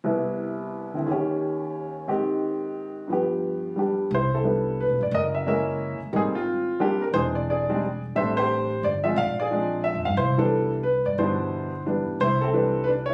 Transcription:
0.04 1.06 C2 soft
0.04 1.06 C3 soft
0.04 1.07 B3 soft
0.04 0.95 E4 soft
0.94 1.06 D3 soft
0.94 1.07 C4 soft
0.94 1.08 E4 soft
1.06 2.08 D#2 soft
1.06 2.07 D#3 soft
1.06 2.10 C#4 soft
1.12 2.08 G4 soft
2.08 3.09 G#2 soft
2.08 3.09 D#3 soft
2.08 3.09 C4 soft
2.08 3.10 G4 soft
3.08 4.10 G2 soft
3.08 4.10 F3 soft
3.08 4.11 B3 soft
3.13 3.78 G4 soft
3.76 4.10 G3 soft
3.76 4.11 D4 soft
3.76 4.12 G4 soft
4.11 4.85 C2 medium
4.11 4.33 E4 medium
4.11 4.34 C5 medium
4.35 4.43 E4 soft
4.35 4.81 A4 medium
4.44 4.95 G3 soft
4.44 4.95 B3 soft
4.44 4.95 D4 soft
4.44 4.95 E4 soft
4.80 5.01 B4 medium
4.89 5.00 B1 soft
5.01 5.11 G1 medium
5.01 5.13 D5 medium
5.11 5.96 F#1 medium
5.11 5.46 A#4 medium
5.11 5.20 D#5 medium
5.35 5.46 E5 medium
5.46 5.97 G#3 soft
5.46 5.97 A#3 soft
5.46 5.97 C#4 soft
5.46 5.97 E4 medium
5.46 5.98 A#4 medium
5.46 5.98 E5 medium
6.01 muted upright bass stroke soft
6.13 7.10 G#1 medium
6.13 6.32 G3 medium
6.13 6.32 A#3 soft
6.13 6.15 C4 soft
6.13 6.32 D#4 medium
6.13 6.21 G#4 medium
6.17 6.35 C4 medium
6.35 6.78 C4 soft
6.35 6.82 F4 medium
6.80 6.99 G3 medium
6.80 6.99 A#3 soft
6.80 6.99 C4 soft
6.80 6.99 D4 medium
6.80 7.03 G4 medium
7.02 7.07 A#4 medium
7.13 8.11 E1 medium
7.13 7.65 E3 soft
7.13 7.65 G#3 soft
7.13 7.65 C4 soft
7.13 7.65 D4 medium
7.13 7.50 G#4 medium
7.13 7.19 C5 medium
7.35 7.40 D5 medium
7.50 8.01 G#4 medium
7.50 8.00 D5 medium
7.70 7.81 G3 medium
7.70 7.81 G#3 soft
7.70 7.81 C4 medium
7.70 7.81 D4 medium
8.15 8.79 A1 medium
8.15 8.66 G3 soft
8.15 8.66 A3 soft
8.15 8.67 C4 soft
8.15 8.66 D4 soft
8.15 8.35 C5 medium
8.15 8.38 E5 medium
8.37 8.81 G4 medium
8.37 8.84 C5 medium
8.83 9.14 G1 medium
8.83 8.89 D5 medium
9.04 9.15 F3 medium
9.04 9.16 G#3 soft
9.04 9.15 C4 soft
9.04 9.16 F4 medium
9.04 9.15 E5 medium
9.16 9.91 A#1 medium
9.16 9.38 D5 medium
9.16 9.39 F5 medium
9.40 9.83 G#4 medium
9.40 9.82 D5 medium
9.51 10.01 F3 soft
9.51 10.01 G#3 soft
9.51 10.01 C4 soft
9.51 10.01 D4 soft
9.84 10.06 E5 medium
9.95 10.05 F2 medium
10.05 10.16 G2 medium
10.05 10.17 F5 medium
10.17 11.02 C2 medium
10.17 10.69 E4 medium
10.17 10.37 C5 medium
10.37 10.82 E3 medium
10.37 10.82 G3 medium
10.37 10.82 B3 soft
10.37 10.82 D4 medium
10.37 10.70 A4 medium
10.83 11.04 B4 medium
11.05 11.17 G2 medium
11.05 11.19 D5 medium
11.18 12.03 G1 medium
11.18 11.69 B2 soft
11.18 11.69 E3 soft
11.18 11.69 G3 soft
11.18 11.70 D4 soft
11.18 11.83 E4 medium
11.18 11.82 C5 medium
11.86 12.20 E3 soft
11.86 12.20 G3 soft
11.86 12.20 B3 soft
11.86 12.20 D4 soft
12.07 muted upright bass stroke soft
12.20 13.14 C2 medium
12.20 12.42 E4 medium
12.20 12.42 C5 medium
12.41 12.85 C4 medium
12.41 12.84 A4 medium
12.53 13.04 E3 soft
12.53 13.04 G3 soft
12.53 12.86 D4 medium
12.53 12.82 B4 soft
12.84 12.89 B4 medium
12.88 12.93 D4 medium
13.06 13.14 E4 medium
13.06 13.14 C#5 medium

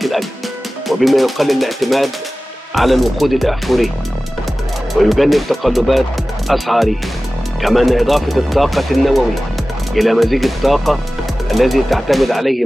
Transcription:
0.00 2.31 B2 medium
0.00 2.31 G3 medium
0.00 2.31 E4 medium
0.00 2.31 B4 medium
0.00 snare medium
0.00 closed hi-hat medium
0.00 riser medium
0.22 snare medium
0.22 closed hi-hat medium
0.43 0.62 B4 medium
0.43 snare medium
0.43 closed hi-hat medium
0.65 snare medium
0.65 closed hi-hat medium
0.76 0.94 D#5 loud
0.86 snare medium
0.86 closed hi-hat medium
1.07 1.25 G5 loud
1.07 snare loud
1.07 closed hi-hat medium
1.18 snare medium
1.18 closed hi-hat soft
1.29 snare loud
1.29 closed hi-hat soft
1.32 closed hi-hat medium
1.36 closed hi-hat medium
1.40 1.64 G5 loud
1.40 snare medium
1.50 snare loud
1.50 closed hi-hat medium
1.61 snare medium
1.71 snare loud
1.71 closed hi-hat medium
1.82 snare medium
1.92 snare loud
1.92 closed hi-hat medium
2.04 snare medium
2.14 2.32 D#5 medium
2.14 snare loud
2.14 closed hi-hat soft
2.25 snare medium
2.35 high tom medium
2.46 high tom medium
2.67 mid tom medium
2.77 2.97 E1 loud
2.77 12.43 E3 medium
2.77 12.43 B3 medium
2.77 12.43 B4 medium
2.77 6.17 E5 medium
2.77 kick loud
2.77 closed hi-hat medium
2.77 crash loud
2.77 impact medium
2.89 cross-stick medium
2.89 closed hi-hat soft
2.99 3.18 F#1 loud
2.99 closed hi-hat medium
3.02 closed hi-hat medium
3.06 closed hi-hat medium
3.20 closed hi-hat medium
3.41 kick loud
3.41 closed hi-hat medium
3.63 3.72 B1 loud
3.63 snare loud
3.63 clap medium
3.63 closed hi-hat medium
3.74 4.36 E1 loud
3.74 cross-stick medium
3.84 cross-stick medium
3.84 closed hi-hat medium
4.05 closed hi-hat medium
4.26 closed hi-hat medium
4.38 4.57 E1 loud
4.38 cross-stick medium
4.48 kick loud
4.48 closed hi-hat medium
4.59 5.42 E1 loud
4.59 cross-stick medium
4.59 closed hi-hat soft
4.69 closed hi-hat medium
4.73 closed hi-hat medium
4.76 closed hi-hat medium
4.90 closed hi-hat medium
5.12 kick loud
5.12 closed hi-hat medium
5.33 snare loud
5.33 clap loud
5.33 closed hi-hat medium
5.54 cross-stick medium
5.54 closed hi-hat medium
5.65 5.85 E1 medium
5.75 closed hi-hat medium
5.87 6.16 B1 loud
5.97 cross-stick medium
5.97 closed hi-hat medium
6.18 6.38 E1 loud
6.18 9.57 A5 loud
6.18 kick loud
6.18 closed hi-hat medium
6.29 cross-stick medium
6.29 closed hi-hat soft
6.39 6.59 F#1 loud
6.39 closed hi-hat medium
6.43 closed hi-hat medium
6.46 closed hi-hat medium
6.61 closed hi-hat medium
6.82 kick loud
6.82 closed hi-hat medium
7.03 7.12 B1 loud
7.03 snare loud
7.03 clap medium
7.03 closed hi-hat medium
7.14 7.76 E1 loud
7.14 cross-stick soft
7.24 cross-stick medium
7.24 closed hi-hat medium
7.46 closed hi-hat medium
7.67 closed hi-hat medium
7.78 7.98 E1 loud
7.78 cross-stick medium
7.88 kick loud
7.88 closed hi-hat medium
7.99 8.19 F#1 loud
7.99 cross-stick medium
7.99 closed hi-hat soft
8.09 closed hi-hat soft
8.13 closed hi-hat medium
8.17 closed hi-hat medium
8.21 8.61 D2 loud
8.31 closed hi-hat medium
8.52 kick loud
8.52 closed hi-hat medium
8.63 9.04 D2 loud
8.73 snare loud
8.73 clap medium
8.73 closed hi-hat medium
8.95 cross-stick medium
8.95 closed hi-hat medium
9.06 9.46 E1 loud
9.16 closed hi-hat medium
9.37 cross-stick medium
9.37 closed hi-hat medium
9.48 9.57 E1 loud
9.58 9.78 E1 loud
9.58 12.43 E5 loud
9.58 kick loud
9.58 closed hi-hat medium
9.70 cross-stick medium
9.70 closed hi-hat soft
9.80 9.99 F#1 loud
9.80 closed hi-hat soft
9.83 closed hi-hat medium
9.87 closed hi-hat medium
10.01 closed hi-hat medium
10.22 kick loud
10.22 closed hi-hat medium
10.43 10.53 B1 loud
10.43 snare loud
10.43 clap medium
10.43 closed hi-hat medium
10.55 11.17 E1 loud
10.55 cross-stick medium
10.65 cross-stick medium
10.65 closed hi-hat medium
10.86 closed hi-hat medium
11.07 closed hi-hat medium
11.18 11.38 E1 loud
11.18 cross-stick medium
11.29 kick loud
11.29 closed hi-hat medium
11.40 12.23 E1 loud
11.40 cross-stick medium
11.40 closed hi-hat soft
11.50 closed hi-hat medium
11.54 closed hi-hat medium
11.57 closed hi-hat medium
11.71 closed hi-hat medium
11.92 kick loud
11.92 closed hi-hat medium
12.14 snare loud
12.14 clap medium
12.14 closed hi-hat medium
12.35 cross-stick medium
12.35 closed hi-hat medium

